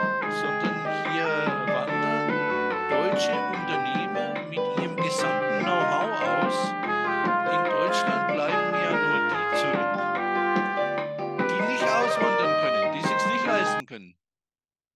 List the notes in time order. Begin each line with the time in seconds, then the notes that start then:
Already playing: C2 D#3 A#3 C4 G4 C5
0.03 high conga
0.22 C3 D#3 G#3 C4 G#4, high bongo, high conga, claves
0.43 G5, high bongo, high conga
0.64 high bongo, high conga
0.84 D#2 D#3 G#3 C4 G4 D#5, high bongo
1.05 G4, muted steel-string acoustic guitar stroke, high bongo, high conga, claves
1.25 D#2 D#3 G#3 C4 G4 A#4, high conga
1.46 D2 G#3 G#4, high bongo, low bongo, high conga
1.67 D4, high bongo, high conga, claves
1.87 D3 A3 D4 F#4 A4, high bongo, high conga
2.09 high conga
2.28 A4 B4, high bongo, high conga, claves
2.49 F#2 A3 D4 F#4, high conga
2.70 A4, muted steel-string acoustic guitar stroke, high bongo, high conga
2.91 A3 D4 F#4, high conga, claves
3.12 G2 D3 D4 F#4, high bongo, low bongo, high conga
3.33 B4, high conga
3.53 B2 D3 G3 B3 G4, high bongo, high conga, claves
3.73 G4, high bongo, high conga
3.95 high bongo, high conga
4.15 D2 D3 G3 B3 G4 D5, high bongo
4.35 muted steel-string acoustic guitar stroke, high bongo, high conga, claves
4.56 D3 G3 B3 G4 B4, high conga
4.77 C2 D3 G3 B3 G4, high bongo, low bongo, high conga
4.98 C4, high bongo, low conga, claves
5.18 C3 D#3 G3 C4 D4 G4, high bongo, high conga
5.40 G4, high conga
5.59 F4 G4, high bongo, high conga, claves
5.80 D#2 D#3 G3 D4 D#4 G4, high conga
6.01 D#4, muted steel-string acoustic guitar stroke, high bongo, high conga
6.21 D#3 G3 C4 D4 G4, high conga, claves
6.25 F4
6.42 F2 D#3 G3 D4 G4, high bongo, low bongo, high conga
6.63 high conga
6.83 C3 F3 G#3 C4 F4, high bongo, high conga, claves
6.87 G#4
7.04 F4 G4, high bongo, high conga
7.24 F4, high bongo, high conga
7.45 C2 F3 G#3 C4 F4 C5, high bongo
7.65 D#4, muted steel-string acoustic guitar stroke, high bongo, high conga, claves
7.87 F3 G#3 C4 F4 G#4, high conga
8.07 D2 F3 G#3 C4, high bongo, low bongo, high conga
8.28 D4, high bongo, high conga, claves
8.48 D3 G#3 D4 F4 G#4, high bongo, high conga
8.70 G#4, high conga
8.90 G#4 A#4, high bongo, high conga, claves
9.10 G#2 G#3 D4 F4, high conga
9.31 G#4, muted steel-string acoustic guitar stroke, high bongo, high conga
9.52 G#3 D4 F4, high conga, claves
9.73 G2 D3 D4 F4, high bongo, low bongo, high conga
9.94 F4 G4, high conga
10.13 G3 B3 F4, high bongo, high conga, claves
10.18 G4
10.35 F4, high bongo, high conga
10.55 high bongo, high conga
10.76 D2 B3 F4 D5, high bongo
10.98 muted steel-string acoustic guitar stroke, high bongo, high conga, claves
11.18 B3 F4 G4, high conga
11.38 C2 G3 B3 F4 G4 B4, high bongo, low bongo, high conga
11.59 D#4, high bongo, high conga, claves
11.80 C3 D#3 A#3 C4 D#4 G4 C5, high bongo, high conga
12.01 A#4 D5, high conga
12.09 C5 D#5
12.15 A#4 D5
12.21 A#4, high bongo, high conga, claves
12.41 G2 D#3 A#3 C4 G4 C5 D#5, high conga
12.63 muted steel-string acoustic guitar stroke, high bongo, high conga
12.82 D#3 A#3 C4 D#4 G4, high conga, claves
13.03 C2 D#3 A#3 C4 G4 C5, high bongo, low bongo, high conga
13.25 high conga
13.45 C3 D#3 G#3 C4 D#4 G#4, high bongo, high conga, claves
13.65 G5, high bongo, high conga